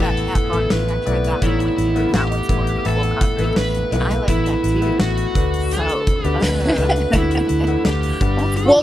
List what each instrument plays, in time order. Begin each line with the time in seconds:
0.00 fingered electric bass A1, grand piano A2 A3 B3 E4 B4, lead electric guitar A4
0.17 closed hi-hat
0.35 kick, closed hi-hat
0.52 fingered electric bass A1, grand piano A3 B3 E4 B4, closed hi-hat
0.70 fingered electric bass A1, lead electric guitar B4, snare
0.88 closed hi-hat
1.06 fingered electric bass B1, grand piano A3 B3 E4 D5, closed hi-hat
1.24 closed hi-hat
1.41 fingered electric bass A1, grand piano A3 B3 E4 C#5, lead electric guitar E4, kick, closed hi-hat
1.60 closed hi-hat
1.78 fingered electric bass A1, closed hi-hat
1.95 grand piano A3 B3 E4 B4, closed hi-hat
2.13 fingered electric bass A1, lead electric guitar G4, snare
2.32 closed hi-hat
2.48 fingered electric bass A1, grand piano A3 B3 E4 B4, kick, closed hi-hat
2.67 closed hi-hat
2.85 fingered electric bass A1, grand piano A2 A3 B3 E4 B4, lead electric guitar A4, closed hi-hat
3.03 closed hi-hat
3.21 kick, closed hi-hat
3.38 fingered electric bass A1, grand piano A3 B3 E4 B4, closed hi-hat
3.56 fingered electric bass A1, lead electric guitar B4, snare
3.75 closed hi-hat
3.92 fingered electric bass B1, grand piano A3 B3 E4 B4, closed hi-hat
4.11 closed hi-hat
4.27 fingered electric bass A1, grand piano A3 B3 E4 B4, lead electric guitar E4, kick, closed hi-hat
4.46 closed hi-hat
4.64 fingered electric bass A1, closed hi-hat
4.81 grand piano A3 B3 E4 B4, closed hi-hat
4.99 fingered electric bass A1, lead electric guitar F#4, snare
5.18 closed hi-hat
5.35 fingered electric bass D2, grand piano D3 A3 D4 F#4 B4, kick, closed hi-hat
5.54 closed hi-hat
5.71 lead electric guitar A4, closed hi-hat
5.89 closed hi-hat
6.07 kick, closed hi-hat
6.24 fingered electric bass D2, grand piano A3 D4 F#4 B4, lead electric guitar G4, closed hi-hat
6.42 fingered electric bass D2, lead electric guitar B4, snare
6.60 closed hi-hat
6.78 fingered electric bass C#2, grand piano A3 D4 F#4 B4, closed hi-hat
6.96 closed hi-hat
7.13 fingered electric bass D2, grand piano A3 D4 F#4 B4, lead electric guitar E4, kick, closed hi-hat
7.31 closed hi-hat
7.49 fingered electric bass D2, closed hi-hat
7.67 grand piano A3 D4 B4 F#5, closed hi-hat
7.85 fingered electric bass D2, lead electric guitar G4, snare
8.03 closed hi-hat
8.21 fingered electric bass G1, grand piano G2 G3 D4 B4 F#5, kick, closed hi-hat
8.39 closed hi-hat
8.57 lead electric guitar A4, closed hi-hat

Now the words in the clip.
that Kat Von D. I tried that new one too, and that one's more of a full coverage, and I like that too. So, uh, Well,